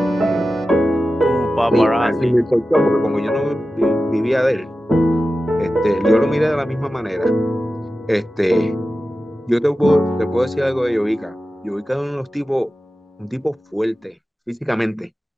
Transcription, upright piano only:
0.00 0.64 B1 medium
0.00 0.64 B2 medium
0.00 0.70 F#3 medium
0.00 0.70 D4 medium
0.00 0.70 B4 medium
0.00 0.70 D5 medium
0.00 0.15 F#5 medium
0.20 0.66 E5 medium
0.69 4.88 E2 medium
0.69 4.88 E3 medium
0.69 1.47 G#3 medium
0.69 1.47 C#4 medium
0.69 1.48 E4 medium
0.69 1.21 G#4 medium
0.69 1.19 B4 medium
0.69 1.21 C#5 medium
1.21 2.76 G#4 medium
1.21 1.71 B4 medium
1.71 2.50 G#3 medium
1.71 2.50 C#4 soft
1.71 2.51 E4 medium
1.71 2.51 B4 medium
2.75 3.56 G#3 medium
2.75 3.56 C#4 medium
2.75 3.56 E4 medium
2.75 3.30 G#4 medium
2.75 3.57 B4 medium
2.75 3.26 C#5 medium
3.28 4.89 G#4 soft
3.28 3.81 C#5 medium
3.81 4.64 G#3 medium
3.81 4.65 C#4 medium
3.81 4.65 E4 medium
3.81 4.65 C#5 medium
4.89 9.83 E2 soft
4.89 9.83 E3 medium
4.89 5.77 A3 medium
4.89 5.77 B3 medium
4.89 5.77 E4 medium
4.89 5.44 B4 medium
5.48 5.77 A4 medium
5.75 6.04 B4 medium
6.05 6.95 A3 medium
6.05 6.96 B3 soft
6.05 6.07 E4 soft
6.05 7.15 A4 medium
6.05 6.96 B4 medium
6.05 7.19 C#5 medium
6.09 7.24 E4 medium
7.17 7.25 A4 soft
7.24 8.20 A3 medium
7.24 8.20 B3 soft
7.24 8.21 E4 soft
7.24 8.50 B4 medium
8.51 9.53 A3 medium
8.51 9.53 B3 soft
8.51 9.54 E4 soft
8.51 9.54 B4 medium
9.83 13.38 F#2 medium
9.83 13.35 F#3 medium
9.83 13.37 A3 medium
9.87 13.39 C#4 medium
9.87 13.41 F#4 medium
9.87 13.42 A4 medium

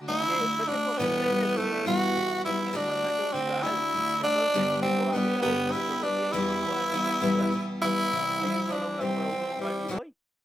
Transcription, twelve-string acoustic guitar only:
0.08 0.38 D3 medium
0.08 0.38 A3 medium
0.08 0.38 D4 medium
0.08 0.38 F#4 medium
0.39 0.68 D3 soft
0.39 0.68 A3 medium
0.39 0.69 D4 medium
0.39 0.67 F#4 medium
0.68 0.99 A3 soft
0.68 0.99 D4 soft
0.68 0.98 F#4 medium
0.99 1.28 E2 medium
0.99 1.28 B2 medium
0.99 1.28 E3 medium
0.99 1.28 G3 medium
0.99 1.27 B3 medium
0.99 1.27 E4 loud
1.28 1.56 E3 soft
1.28 1.56 G3 soft
1.28 1.57 B3 medium
1.28 1.57 E4 soft
1.57 1.86 E3 medium
1.57 1.85 G3 medium
1.57 1.85 B3 medium
1.57 1.84 E4 medium
1.86 2.16 E2 medium
1.86 2.16 B2 medium
1.86 2.15 E3 medium
1.86 2.16 G3 medium
1.86 2.16 B3 medium
1.86 2.16 E4 medium
2.16 2.46 E3 medium
2.16 2.46 G3 medium
2.16 2.45 B3 medium
2.16 2.44 E4 medium
2.45 2.72 E3 soft
2.45 2.73 G3 soft
2.45 2.74 B3 medium
2.45 2.75 E4 medium
2.73 3.04 D3 medium
2.73 3.04 A3 medium
2.73 3.03 D4 loud
2.73 3.03 F#4 medium
3.04 3.34 A3 soft
3.04 3.34 D4 soft
3.04 3.34 F#4 soft
3.34 3.64 D3 medium
3.34 3.64 A3 medium
3.34 3.64 D4 medium
3.34 3.62 F#4 medium
3.63 3.93 D3 medium
3.63 3.93 A3 medium
3.63 3.94 D4 medium
3.63 3.94 F#4 medium
3.94 4.24 D3 medium
3.94 4.24 A3 medium
3.94 4.25 D4 medium
3.94 4.24 F#4 medium
4.25 4.55 A3 soft
4.25 4.55 D4 medium
4.25 4.54 F#4 medium
4.54 4.84 G2 medium
4.54 4.84 D3 medium
4.54 4.84 G3 medium
4.54 4.84 B3 medium
4.54 4.84 D4 medium
4.54 4.83 G4 medium
4.84 5.12 G3 soft
4.84 5.13 B3 soft
4.84 5.14 D4 medium
4.84 5.13 G4 medium
5.13 5.42 G3 medium
5.13 5.43 B3 medium
5.13 5.42 D4 medium
5.13 5.41 G4 medium
5.42 5.74 G2 medium
5.42 5.73 D3 medium
5.42 5.71 G3 medium
5.42 5.72 B3 medium
5.42 5.72 D4 medium
5.42 5.72 G4 medium
5.72 6.02 G3 medium
5.72 6.03 B3 medium
5.72 6.02 D4 medium
5.72 6.01 G4 medium
6.02 6.33 G3 soft
6.02 6.33 B3 medium
6.02 6.33 D4 soft
6.02 6.32 G4 medium
6.33 6.62 E2 medium
6.33 6.63 B2 medium
6.33 6.63 E3 medium
6.33 6.63 G3 medium
6.33 6.63 B3 medium
6.33 6.63 E4 medium
6.64 6.91 E3 soft
6.64 6.92 G3 soft
6.64 6.93 B3 medium
6.64 6.93 E4 medium
6.92 7.22 E3 medium
6.92 7.21 G3 medium
6.92 7.21 B3 medium
6.92 7.20 E4 medium
7.21 7.52 E2 medium
7.21 7.52 B2 medium
7.21 7.50 E3 medium
7.21 7.51 G3 medium
7.21 7.51 B3 medium
7.21 7.51 E4 medium
7.51 7.81 E3 medium
7.51 7.82 G3 medium
7.51 7.82 B3 medium
7.51 7.82 E4 medium
7.83 8.12 E3 soft
7.83 8.12 G3 medium
7.83 8.12 B3 medium
7.83 8.12 E4 medium
8.12 8.41 C3 medium
8.12 8.42 E3 medium
8.12 8.42 G3 medium
8.12 8.41 C4 medium
8.12 8.39 E4 medium
8.40 8.70 G3 soft
8.40 8.70 C4 soft
8.40 8.70 E4 soft
8.70 9.00 E3 medium
8.70 9.00 G3 medium
8.70 9.00 C4 medium
8.70 8.99 E4 medium
9.01 9.31 C3 soft
9.01 9.28 E3 medium
9.01 9.28 G3 medium
9.01 9.30 C4 medium
9.01 9.30 E4 medium
9.30 9.59 E3 medium
9.30 9.59 G3 soft
9.30 9.58 C4 medium
9.30 9.58 E4 medium
9.59 9.88 G3 soft
9.59 9.89 C4 soft
9.59 9.89 E4 soft
9.88 9.99 E2 medium
9.88 9.99 B2 medium
9.88 9.99 E3 medium
9.88 9.99 G3 medium
9.88 9.99 B3 medium
9.88 9.99 E4 medium

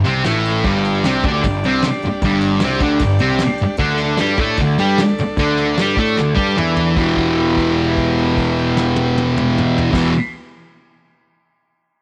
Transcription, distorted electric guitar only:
0.04 0.25 C3 medium
0.04 0.26 C4 loud
0.25 0.64 A2 medium
0.25 0.65 A3 loud
0.64 1.04 G2 medium
0.64 1.04 G3 loud
1.05 1.24 C3 medium
1.05 1.25 C4 loud
1.25 1.44 D3 loud
1.25 1.44 D4 loud
1.44 1.60 G2 medium
1.65 1.84 C3 medium
1.65 1.85 C4 loud
1.85 muted distorted electric guitar stroke medium
2.05 muted distorted electric guitar stroke medium
2.24 2.63 G2 loud
2.24 2.63 G3 loud
2.63 2.81 C3 loud
2.63 2.82 C4 loud
2.81 3.01 D3 medium
2.81 3.02 D4 loud
3.02 3.18 G2 medium
3.20 3.40 C3 medium
3.20 3.41 C4 loud
3.42 muted distorted electric guitar stroke medium
3.62 muted distorted electric guitar stroke medium
3.78 4.19 D3 medium
3.78 4.19 D4 loud
4.20 4.39 G3 medium
4.20 4.40 G4 loud
4.40 4.59 A3 medium
4.40 4.60 A4 loud
4.58 4.75 D3 medium
4.79 4.99 G3 medium
4.79 4.99 G4 loud
5.00 muted distorted electric guitar stroke medium
5.20 muted distorted electric guitar stroke medium
5.39 5.78 D3 medium
5.39 5.79 D4 loud
5.81 5.98 G3 medium
5.81 5.99 G4 loud
5.99 6.18 A3 medium
5.99 6.19 A4 loud
6.17 6.34 D3 medium
6.35 6.56 G3 loud
6.35 6.57 G4 loud
6.56 6.97 E3 loud
6.56 6.97 E4 loud
6.95 9.91 E2 medium
6.95 9.93 B2 medium
6.95 9.96 E3 loud
9.91 10.10 E2 medium
9.91 10.11 B2 loud
9.96 10.12 E3 loud

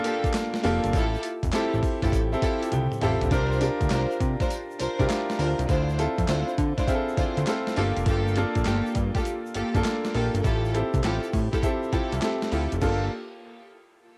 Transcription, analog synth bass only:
0.65 0.80 F1 medium
0.84 0.92 G1 medium
0.94 1.17 A1 loud
1.43 1.51 F1 medium
1.74 1.81 A1 medium
2.03 2.10 G1 medium
2.12 2.36 A1 medium
2.73 2.88 C2 loud
3.03 3.18 A1 medium
3.22 3.30 A#1 loud
3.31 3.70 C2 loud
3.81 3.88 D2 medium
3.91 4.06 C2 medium
4.21 4.36 C3 medium
4.80 4.88 C2 medium
5.00 5.07 C2 medium
5.39 5.55 D2 medium
5.59 5.67 C2 medium
5.69 6.07 D2 loud
6.18 6.26 F2 medium
6.29 6.44 D2 loud
6.58 6.74 D3 medium
7.18 7.25 D2 soft
7.37 7.45 D2 medium
7.77 7.93 G1 loud
7.97 8.05 F1 medium
8.06 8.45 G1 loud
8.56 8.64 A#1 medium
8.67 8.82 G1 loud
8.96 9.11 G2 medium
9.55 9.63 G1 medium
9.75 9.83 G1 medium
10.15 10.30 A#1 medium
10.34 10.42 G1 loud
10.45 10.83 A1 loud
10.94 11.01 C2 medium
11.04 11.19 A1 loud
11.34 11.49 A2 medium
11.93 12.01 C2 soft
12.13 12.20 C2 medium
12.52 12.68 D2 medium
12.72 12.80 F1 medium
12.82 13.09 G1 medium

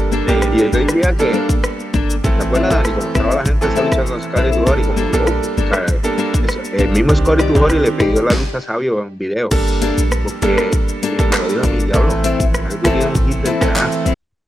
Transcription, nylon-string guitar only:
0.12 0.32 A#3 medium
0.12 0.32 D4 medium
0.12 0.33 A4 medium
0.72 0.92 A#3 medium
0.72 0.93 D4 medium
0.72 0.93 A4 medium
1.33 1.53 A#3 medium
1.33 1.53 D4 medium
1.33 1.54 A4 medium
1.94 2.14 A#3 medium
1.94 2.14 D4 medium
1.94 2.14 A4 loud
2.54 2.74 C4 medium
2.54 2.75 E4 medium
2.54 2.75 A4 medium
3.15 3.35 C4 medium
3.15 3.35 E4 medium
3.15 3.36 A4 medium
3.75 3.95 C4 medium
3.75 3.96 E4 medium
3.75 3.96 A4 medium
4.36 4.52 C4 medium
4.36 4.52 E4 medium
4.36 4.51 A4 medium
4.52 4.67 C4 medium
4.52 4.67 E4 medium
4.52 4.66 A4 medium
4.96 5.16 A#3 medium
4.96 5.17 D4 medium
4.96 5.17 A4 loud
5.57 5.77 A#3 medium
5.57 5.78 D4 medium
5.57 5.78 A4 loud
6.18 6.38 A#3 medium
6.18 6.38 D4 medium
6.18 6.39 A4 medium
6.78 6.98 A#3 medium
6.78 6.99 D4 medium
6.78 6.99 A4 medium
7.39 7.59 D#4 medium
7.39 7.59 G4 medium
7.39 7.60 D5 medium
7.99 8.19 D#4 medium
7.99 8.20 G4 medium
7.99 8.20 D5 medium
9.81 10.01 A#3 medium
9.81 10.02 D4 medium
9.81 10.02 A4 medium
10.42 10.62 A#3 loud
10.42 10.62 D4 loud
10.42 10.63 A4 loud
11.03 11.23 A#3 medium
11.03 11.23 D4 medium
11.03 11.23 A4 loud
11.63 11.83 A#3 medium
11.63 11.84 D4 medium
11.63 11.84 A4 medium
12.24 12.44 C4 medium
12.24 12.44 E4 medium
12.24 12.45 A4 medium
12.84 13.04 C4 medium
12.84 13.05 E4 medium
12.84 13.05 A4 loud
13.45 13.65 C4 medium
13.45 13.66 E4 medium
13.45 13.66 A4 medium
14.06 14.14 C4 medium
14.06 14.14 E4 medium
14.06 14.14 A4 medium

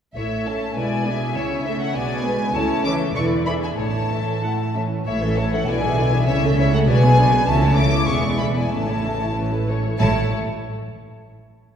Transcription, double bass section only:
0.16 0.73 A1 soft
0.77 1.32 B1 soft
1.36 1.91 C#2 soft
1.95 2.50 B1 soft
2.54 3.11 C#2 soft
3.16 3.75 E1 medium
3.79 4.39 A1 soft
5.07 5.64 A1 soft
5.68 6.28 B1 medium
6.29 6.88 C#2 medium
6.88 7.47 B1 medium
7.48 8.07 C#2 medium
8.09 8.72 E1 medium
8.72 9.77 A1 soft
10.00 10.35 A1 medium

